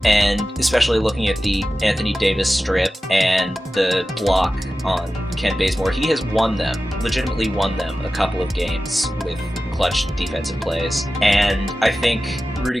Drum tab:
HH |xoo-x-x-x---x--o|xo--x-x-xo--x---|xoo-x-x-xox-x-xo|xo--x-x-xo--x---|
SD |--------o-------|--------o-------|--------o-------|--------o-------|
T2 |-o--o-o--o-o--o-|o--o-o--o-o--o-o|--o-o--o-o--o-o-|o-o--o-o--o-o--o|
BD |o-o-----------o-|o-o-------------|----------------|o-o-------------|

HH |xoo-x-x-x---x--o|xo--x-x-xo--x---|xoo-x-x-x---x--o|xo--x-x-xo--x---|
SD |--------o-------|--------o-------|--------o-------|--------o-------|
T2 |-o--o-o--o-o--o-|o--o-o--o-o--o-o|--o-o--o-o--o-o-|o-o--o-o--o-o--o|
BD |o-o-----------o-|o-o-------------|o-o-----------o-|o-o-------------|

HH |xoo-x-x-x---x--o|
SD |--------o-------|
T2 |-o--o-o--o-o--o-|
BD |o-o-----------o-|